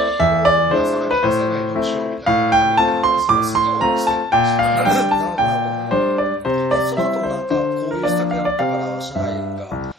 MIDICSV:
0, 0, Header, 1, 2, 480
1, 0, Start_track
1, 0, Key_signature, -1, "major"
1, 0, Tempo, 518583
1, 179, Time_signature, 4, 2, 24, 8
1, 4977, Tempo, 530973
1, 7377, Tempo, 558140
1, 8998, End_track
2, 0, Start_track
2, 0, Title_t, "Grand piano"
2, 0, Program_c, 0, 0
2, 0, Note_on_c, 0, 74, 83
2, 176, Note_off_c, 0, 74, 0
2, 181, Note_on_c, 0, 76, 93
2, 183, Note_on_c, 0, 40, 66
2, 417, Note_on_c, 0, 74, 96
2, 420, Note_off_c, 0, 76, 0
2, 647, Note_off_c, 0, 40, 0
2, 658, Note_off_c, 0, 74, 0
2, 659, Note_on_c, 0, 72, 79
2, 664, Note_on_c, 0, 56, 42
2, 668, Note_on_c, 0, 62, 49
2, 672, Note_on_c, 0, 64, 53
2, 1007, Note_off_c, 0, 56, 0
2, 1009, Note_off_c, 0, 62, 0
2, 1012, Note_off_c, 0, 64, 0
2, 1018, Note_off_c, 0, 72, 0
2, 1024, Note_on_c, 0, 71, 82
2, 1137, Note_on_c, 0, 72, 77
2, 1141, Note_off_c, 0, 71, 0
2, 1145, Note_on_c, 0, 45, 65
2, 1581, Note_off_c, 0, 72, 0
2, 1607, Note_off_c, 0, 45, 0
2, 1622, Note_on_c, 0, 60, 46
2, 1623, Note_on_c, 0, 57, 48
2, 1626, Note_on_c, 0, 64, 53
2, 1966, Note_off_c, 0, 60, 0
2, 1967, Note_off_c, 0, 57, 0
2, 1969, Note_off_c, 0, 64, 0
2, 2096, Note_on_c, 0, 77, 91
2, 2102, Note_on_c, 0, 45, 73
2, 2333, Note_on_c, 0, 79, 99
2, 2335, Note_off_c, 0, 77, 0
2, 2548, Note_off_c, 0, 79, 0
2, 2561, Note_off_c, 0, 45, 0
2, 2568, Note_on_c, 0, 81, 94
2, 2574, Note_on_c, 0, 57, 43
2, 2578, Note_on_c, 0, 60, 47
2, 2582, Note_on_c, 0, 65, 49
2, 2785, Note_off_c, 0, 81, 0
2, 2809, Note_on_c, 0, 84, 87
2, 2919, Note_off_c, 0, 57, 0
2, 2922, Note_off_c, 0, 60, 0
2, 2924, Note_off_c, 0, 65, 0
2, 3027, Note_off_c, 0, 84, 0
2, 3046, Note_on_c, 0, 86, 89
2, 3050, Note_on_c, 0, 45, 58
2, 3192, Note_off_c, 0, 86, 0
2, 3287, Note_on_c, 0, 84, 84
2, 3505, Note_off_c, 0, 84, 0
2, 3516, Note_off_c, 0, 45, 0
2, 3526, Note_on_c, 0, 82, 87
2, 3533, Note_on_c, 0, 60, 48
2, 3534, Note_on_c, 0, 57, 49
2, 3541, Note_on_c, 0, 65, 50
2, 3766, Note_on_c, 0, 81, 78
2, 3767, Note_off_c, 0, 82, 0
2, 3877, Note_off_c, 0, 60, 0
2, 3878, Note_off_c, 0, 57, 0
2, 3882, Note_off_c, 0, 65, 0
2, 3984, Note_off_c, 0, 81, 0
2, 3999, Note_on_c, 0, 79, 86
2, 4006, Note_on_c, 0, 46, 69
2, 4223, Note_off_c, 0, 79, 0
2, 4248, Note_on_c, 0, 77, 84
2, 4480, Note_off_c, 0, 46, 0
2, 4491, Note_on_c, 0, 79, 81
2, 4494, Note_off_c, 0, 77, 0
2, 4497, Note_on_c, 0, 55, 45
2, 4501, Note_on_c, 0, 62, 51
2, 4732, Note_on_c, 0, 81, 72
2, 4734, Note_off_c, 0, 79, 0
2, 4843, Note_off_c, 0, 55, 0
2, 4846, Note_off_c, 0, 62, 0
2, 4976, Note_off_c, 0, 81, 0
2, 4980, Note_on_c, 0, 79, 80
2, 4989, Note_on_c, 0, 46, 54
2, 5452, Note_off_c, 0, 46, 0
2, 5458, Note_on_c, 0, 72, 80
2, 5462, Note_off_c, 0, 79, 0
2, 5464, Note_on_c, 0, 55, 42
2, 5467, Note_on_c, 0, 62, 50
2, 5677, Note_off_c, 0, 72, 0
2, 5706, Note_on_c, 0, 74, 60
2, 5810, Note_off_c, 0, 55, 0
2, 5813, Note_off_c, 0, 62, 0
2, 5849, Note_off_c, 0, 74, 0
2, 5945, Note_on_c, 0, 72, 71
2, 5951, Note_on_c, 0, 48, 61
2, 6183, Note_off_c, 0, 72, 0
2, 6183, Note_on_c, 0, 74, 74
2, 6325, Note_off_c, 0, 74, 0
2, 6408, Note_off_c, 0, 48, 0
2, 6416, Note_on_c, 0, 76, 72
2, 6423, Note_on_c, 0, 55, 37
2, 6428, Note_on_c, 0, 64, 41
2, 6429, Note_on_c, 0, 60, 39
2, 6654, Note_off_c, 0, 76, 0
2, 6655, Note_on_c, 0, 72, 58
2, 6763, Note_off_c, 0, 55, 0
2, 6766, Note_off_c, 0, 60, 0
2, 6766, Note_off_c, 0, 64, 0
2, 6869, Note_off_c, 0, 72, 0
2, 6900, Note_on_c, 0, 72, 66
2, 6902, Note_on_c, 0, 50, 44
2, 7223, Note_off_c, 0, 72, 0
2, 7265, Note_on_c, 0, 70, 50
2, 7368, Note_off_c, 0, 50, 0
2, 7379, Note_on_c, 0, 74, 68
2, 7382, Note_off_c, 0, 70, 0
2, 7385, Note_on_c, 0, 53, 37
2, 7389, Note_on_c, 0, 58, 34
2, 7393, Note_on_c, 0, 62, 44
2, 7520, Note_off_c, 0, 74, 0
2, 7616, Note_on_c, 0, 77, 60
2, 7725, Note_off_c, 0, 53, 0
2, 7727, Note_off_c, 0, 58, 0
2, 7729, Note_off_c, 0, 62, 0
2, 7734, Note_off_c, 0, 77, 0
2, 7739, Note_on_c, 0, 74, 64
2, 7856, Note_off_c, 0, 74, 0
2, 7856, Note_on_c, 0, 77, 67
2, 7859, Note_on_c, 0, 60, 34
2, 7859, Note_on_c, 0, 67, 38
2, 7861, Note_on_c, 0, 48, 42
2, 8198, Note_off_c, 0, 48, 0
2, 8245, Note_off_c, 0, 60, 0
2, 8246, Note_off_c, 0, 67, 0
2, 8340, Note_on_c, 0, 76, 45
2, 8341, Note_off_c, 0, 77, 0
2, 8343, Note_on_c, 0, 43, 39
2, 8678, Note_off_c, 0, 43, 0
2, 8821, Note_on_c, 0, 36, 42
2, 8998, Note_off_c, 0, 36, 0
2, 8998, Note_off_c, 0, 76, 0
2, 8998, End_track
0, 0, End_of_file